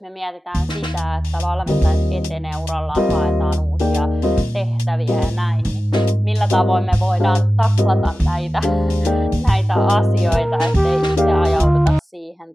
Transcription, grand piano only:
1.68 2.22 G3 soft
1.68 2.22 C4 soft
1.68 2.23 F4 soft
1.68 2.23 A#4 soft
1.68 2.23 D#5 soft
2.96 3.50 G3 medium
2.96 3.50 C4 medium
2.96 3.50 F4 medium
2.96 3.50 A#4 soft
2.96 3.50 D#5 medium
3.80 4.20 A#3 soft
3.80 4.20 D#4 soft
3.80 4.20 G#4 soft
3.80 4.20 D5 soft
3.80 4.20 G5 soft
4.23 4.36 G3 medium
4.23 4.36 C4 soft
4.23 4.36 F4 soft
4.23 4.36 A#4 soft
4.23 4.36 D#5 medium
5.08 5.21 G3 soft
5.08 5.21 C4 soft
5.08 5.21 F4 soft
5.08 5.21 A#4 soft
5.08 5.22 D#5 soft
5.93 6.06 G3 soft
5.93 6.06 C4 soft
5.93 6.06 F4 soft
5.93 6.07 A#4 soft
5.93 6.07 D#5 soft
6.50 6.75 G3 soft
6.50 6.75 C4 soft
6.50 6.75 F4 soft
6.50 6.75 A#4 soft
6.50 6.75 D#5 soft
7.20 7.33 G#3 soft
7.20 7.33 D4 soft
7.20 7.33 G4 soft
7.20 7.34 C5 soft
7.20 7.34 F5 medium
7.78 8.02 G3 soft
7.78 8.02 C4 soft
7.78 8.03 F4 soft
7.78 8.03 A#4 soft
7.78 8.03 D#5 soft
8.63 9.04 G#3 soft
8.63 9.04 D4 soft
8.63 9.04 G4 soft
8.63 9.04 C5 soft
8.63 9.04 F5 soft
9.05 9.30 A#3 soft
9.05 9.30 D#4 soft
9.05 9.30 G#4 soft
9.05 9.30 D5 soft
9.05 9.31 G5 medium
9.75 10.29 G3 soft
9.75 10.29 C4 soft
9.75 10.30 F4 soft
9.75 10.30 A#4 soft
9.75 10.30 D#5 medium
11.17 11.42 A#3 soft
11.17 11.42 D#4 soft
11.17 11.42 G#4 soft
11.17 11.42 D5 soft
11.17 11.42 F5 medium

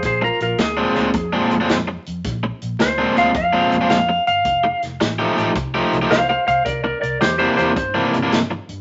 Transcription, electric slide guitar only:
0.05 0.22 G#4 medium
0.05 0.23 C5 medium
0.23 0.41 F4 medium
0.23 0.41 A#4 medium
0.42 0.58 F4 medium
0.42 0.59 A#4 medium
0.61 1.67 G#4 loud
2.82 3.16 C5 loud
3.18 3.35 F5 medium
3.36 3.89 F5 medium
3.90 4.26 F5 medium
4.27 4.81 F5 medium
6.11 6.28 C5 medium
6.11 6.28 F5 medium
6.29 6.46 C5 medium
6.29 6.47 F5 medium
6.47 6.64 C5 medium
6.47 6.66 F5 medium
6.65 6.83 A#4 medium
6.65 6.83 D5 medium
6.84 7.00 A#4 medium
6.84 7.00 D5 medium
7.01 7.19 A#4 medium
7.01 7.20 D5 medium
7.21 7.37 G4 medium
7.21 7.37 C5 medium
7.38 7.56 G4 medium
7.38 7.56 C5 medium
7.57 7.75 G4 medium
7.57 7.74 C5 medium
7.76 8.12 C5 medium

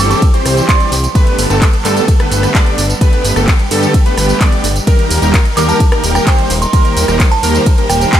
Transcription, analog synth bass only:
0.00 0.15 G1 loud
0.45 0.62 C2 medium
0.92 1.08 C2 medium
1.38 1.47 G1 loud
1.50 1.66 G1 loud
1.85 2.01 G2 medium
2.31 2.48 G1 medium
2.78 2.94 G1 medium
3.24 3.33 G1 loud
3.36 3.52 G1 loud
3.71 3.87 G2 loud
4.17 4.34 G1 medium
4.64 4.80 G1 medium
5.11 5.19 D#1 loud
5.22 5.38 D#1 loud
5.57 5.73 D#2 loud
6.04 6.20 D#1 medium
6.50 6.66 D#1 medium
6.96 7.05 D#1 loud
7.08 7.24 D#1 loud
7.43 7.59 D#2 loud
7.90 8.06 D#1 medium

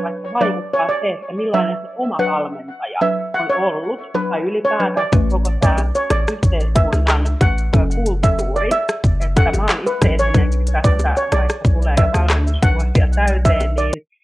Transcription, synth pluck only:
0.00 0.36 F#3 loud
0.00 0.37 D4 medium
0.00 0.37 B4 loud
0.41 0.56 F#3 medium
0.41 0.56 D4 medium
0.41 0.56 B4 medium
1.54 1.71 F#3 medium
1.54 1.71 D4 medium
1.54 1.71 B4 medium
2.19 2.49 F#3 medium
2.19 2.49 D4 medium
2.19 2.49 B4 medium
3.01 3.17 F#3 medium
3.01 3.17 D4 medium
3.01 3.17 B4 medium
4.14 4.32 F#3 medium
4.14 4.32 D4 medium
4.14 4.32 B4 medium
4.80 4.97 F#3 medium
4.80 4.97 D4 medium
4.80 4.97 B4 medium
5.12 5.58 A3 loud
5.12 5.58 C#4 medium
5.12 5.58 B4 loud
5.62 5.78 A3 medium
5.62 5.78 C#4 medium
5.62 5.78 B4 medium
6.75 6.93 A3 medium
6.75 6.93 C#4 medium
6.75 6.93 B4 medium
7.41 7.71 A3 medium
7.41 7.71 C#4 medium
7.41 7.71 B4 medium
7.73 8.19 F#3 loud
7.73 8.19 C#4 medium
7.73 8.19 A4 loud
8.23 8.38 F#3 medium
8.23 8.38 C#4 medium
8.23 8.39 A4 medium
9.36 9.53 F#3 medium
9.36 9.54 C#4 medium
9.36 9.54 A4 medium
10.02 10.19 F#3 medium
10.02 10.19 C#4 medium
10.02 10.19 A4 medium
10.34 10.80 F#3 loud
10.34 10.80 D4 medium
10.34 10.80 B4 loud
10.84 10.99 F#3 medium
10.84 10.99 D4 medium
10.84 11.00 B4 medium
11.97 12.14 F#3 medium
11.97 12.15 D4 medium
11.97 12.15 B4 medium
12.62 12.93 F#3 medium
12.62 12.93 D4 medium
12.62 12.93 B4 medium
13.45 13.60 F#3 medium
13.45 13.60 D4 medium
13.45 13.60 B4 medium

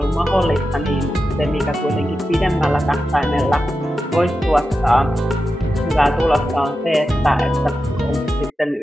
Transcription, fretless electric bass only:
0.00 0.77 F#1 medium
0.85 1.05 F#1 medium
1.15 1.51 C#2 medium
1.60 1.69 C#2 medium
2.34 3.15 D2 medium
3.23 3.42 D2 medium
4.71 5.52 A1 medium
5.60 5.80 A1 medium
5.90 6.26 E1 medium
6.35 6.45 E1 medium
7.09 7.90 C#2 medium
7.98 8.17 C#2 medium

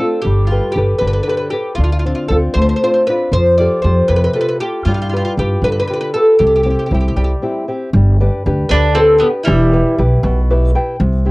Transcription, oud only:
0.00 0.21 A4 medium
0.22 0.47 G4 medium
0.47 0.73 F4 medium
0.72 0.98 G4 medium
0.99 1.06 B4 medium
1.08 1.12 B4 medium
1.13 1.22 B4 medium
1.23 1.28 B4 medium
1.29 1.36 B4 medium
1.37 1.47 B4 medium
1.50 1.75 G4 medium
1.75 1.82 F4 medium
1.84 1.91 F4 medium
1.92 1.98 F4 medium
1.99 2.05 F4 medium
2.06 2.14 F4 medium
2.15 2.23 F4 medium
2.28 2.36 A4 medium
2.54 2.61 C5 medium
2.62 2.68 C5 medium
2.69 2.75 C5 medium
2.76 2.83 C5 medium
2.84 2.93 C5 medium
2.94 3.02 C5 medium
3.07 3.33 B4 medium
3.33 3.57 C5 medium
3.58 3.82 D5 medium
3.82 4.07 C5 medium
4.08 4.15 B4 medium
4.16 4.23 B4 medium
4.24 4.32 B4 medium
4.33 4.39 B4 medium
4.41 4.47 B4 medium
4.48 4.55 B4 medium
4.60 4.84 G4 medium
4.85 4.93 F4 medium
4.94 5.00 F4 medium
5.02 5.08 F4 medium
5.09 5.15 F4 medium
5.16 5.23 F4 medium
5.25 5.32 F4 medium
5.39 5.62 G4 medium
5.64 5.71 B4 medium
5.72 5.78 B4 medium
5.80 5.86 B4 medium
5.87 5.92 B4 medium
5.93 5.99 B4 medium
6.01 6.09 B4 medium
6.14 6.38 A4 medium
6.39 6.45 G4 medium
6.47 6.54 G4 medium
6.56 6.62 G4 medium
6.63 6.69 G4 soft
6.70 6.77 G4 soft
6.79 6.85 G4 soft
6.86 6.93 G4 soft
6.94 6.99 G4 soft
7.01 7.07 G4 soft
7.08 7.15 G4 soft
7.17 7.23 G4 medium
7.24 7.31 G4 soft
8.69 8.94 B4 medium
8.95 9.18 A4 medium
9.18 9.26 G4 medium
9.43 9.99 E4 medium

